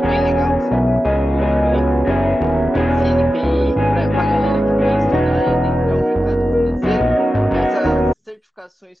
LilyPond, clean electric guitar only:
\new Staff \with { instrumentName = "Clean electric guitar" } { \time 4/4 \key e \lydian \tempo 4 = 88 <e b cis' gis'>4. <b cis' gis'>8 <e b cis' gis'>4 <e b cis' gis'>4 | <e b cis' gis'>4. <b cis' gis'>8 <e b cis' gis'>4 <e b cis' gis'>8 <b, fis b dis' fis'>8~ | <b, fis b dis' fis'>2 <fis b dis' fis'>4 <fis b dis' fis'>4 | }